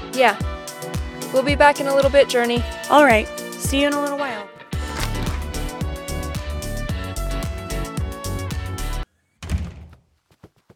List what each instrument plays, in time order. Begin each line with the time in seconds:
Already playing: string section F#3 E4 A4
0.01 grand piano E3 A3 C#4 F#4
0.13 string section D3 B3 F#4, clean electric guitar F#4 B4 D5 E5, open hi-hat, shaker
0.28 closed hi-hat, shaker
0.40 grand piano E3 B3 D4 F#4, trumpet section D5, kick, closed hi-hat, shaker
0.67 trumpet section B4, open hi-hat, shaker
0.82 grand piano E3 B3 D4 F#4, closed hi-hat, shaker
0.95 kick, clap, closed hi-hat, shaker
1.21 grand piano E3 B3 D4 A4, muted clean electric guitar stroke, open hi-hat, shaker
1.35 muted clean electric guitar stroke, closed hi-hat, shaker
1.48 grand piano E3 B3 D4 F#4, trumpet section B4, kick, closed hi-hat, shaker
1.62 muted clean electric guitar stroke, clap
1.75 grand piano E3 B3 D4 E4, muted clean electric guitar stroke, open hi-hat, shaker
1.90 closed hi-hat, shaker
2.02 clean electric guitar F#4 B4 D5 E5, kick, clap, closed hi-hat, shaker
2.17 grand piano E3 B3 D4 F#4
2.30 open hi-hat, shaker
2.43 muted clean electric guitar stroke, closed hi-hat, shaker
2.56 grand piano F3 A#3 D4 A4, string section A#3 D5 A5, clean electric guitar A4 A#4 D5, trumpet section E5, kick, closed hi-hat, shaker
2.72 shaker
2.84 trumpet section D5, open hi-hat, shaker
2.98 grand piano F3 A#3 D4 A5, closed hi-hat, shaker
3.11 kick, clap, closed hi-hat, shaker
3.26 shaker
3.37 grand piano F3 A#3 D4 A#4, muted clean electric guitar stroke, open hi-hat, shaker
3.52 muted clean electric guitar stroke, closed hi-hat, shaker
3.64 grand piano F3 A#3 D4 A4, trumpet section D5, kick, closed hi-hat, shaker
3.78 muted clean electric guitar stroke, shaker
3.91 grand piano F3 A#3 D4 A4, muted clean electric guitar stroke, open hi-hat, shaker
4.07 closed hi-hat, shaker
4.18 clean electric guitar A4 A#4 F5
4.60 muted clean electric guitar stroke
4.72 analog synth bass D2, grand piano E3 B3 D4 F#4, string section D4 B4 E5 F#5, clean electric guitar E4 F#4 B4 D5, trumpet section A4, kick, closed hi-hat, crash, shaker
4.88 closed hi-hat
5.00 analog synth bass D1, open hi-hat, shaker
5.14 grand piano E3 B3 D4 F#4, clean electric guitar E4 F#4 B4 D5, closed hi-hat, shaker
5.27 analog synth bass D2, trumpet section B4, kick, clap, closed hi-hat, shaker
5.41 muted clean electric guitar stroke, closed hi-hat
5.53 analog synth bass D1, grand piano E3 B3 D4 A4, clean electric guitar E4 F#4 B4 D5, open hi-hat, shaker
5.69 closed hi-hat, shaker
5.80 analog synth bass D2, grand piano E3 B3 D4 F#4, trumpet section C#5, muted clean electric guitar stroke, kick, closed hi-hat, shaker
5.95 muted clean electric guitar stroke, closed hi-hat
6.07 analog synth bass D1, grand piano E3 B3 D4 F#4, muted clean electric guitar stroke, open hi-hat, shaker
6.22 analog synth bass D2, muted clean electric guitar stroke, closed hi-hat, shaker
6.34 analog synth bass D2, clean electric guitar E4 F#4 B4 D5, trumpet section D5, kick, clap, closed hi-hat, shaker
6.49 grand piano E3 B3 D4 F#4, closed hi-hat
6.62 analog synth bass D1, muted clean electric guitar stroke, open hi-hat, shaker
6.77 closed hi-hat, shaker
6.89 analog synth bass F#2, grand piano E3 A3 C#4 F#4, clean electric guitar E4 F#4 A4 C#5, string section E4 F#4 A4, trumpet section E5, kick, closed hi-hat, shaker
7.04 closed hi-hat
7.16 analog synth bass F#1, trumpet section E5, open hi-hat, shaker
7.30 grand piano E3 A3 C#4 F#4, clean electric guitar E4 F#4 A4 C#5, closed hi-hat, shaker
7.43 analog synth bass F#2, kick, clap, closed hi-hat, shaker
7.57 muted clean electric guitar stroke, closed hi-hat
7.70 analog synth bass F#1, grand piano E3 A3 C#4 A4, clean electric guitar E4 F#4 A4 C#5, open hi-hat, shaker
7.85 closed hi-hat, shaker
7.97 analog synth bass F#2, grand piano E3 A3 C#4 F#4, trumpet section C#5, muted clean electric guitar stroke, kick, closed hi-hat, shaker
8.11 muted clean electric guitar stroke, closed hi-hat
8.24 analog synth bass F#1, grand piano E3 A3 C#4 F#4, muted clean electric guitar stroke, open hi-hat, shaker
8.38 analog synth bass F#2, muted clean electric guitar stroke, closed hi-hat, shaker
8.51 analog synth bass F#2, clean electric guitar E4 F#4 A4 C#5, trumpet section A4, kick, clap, open hi-hat, shaker
8.65 grand piano E3 A3 C#4 F#4, closed hi-hat
8.78 analog synth bass D1, string section D4 B4 E5 F#5, clean electric guitar E4 F#4 B4 D5, open hi-hat, shaker
8.93 closed hi-hat, shaker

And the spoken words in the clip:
Yeah. We'll be back in a little bit, Journey. All right. See you in a little while.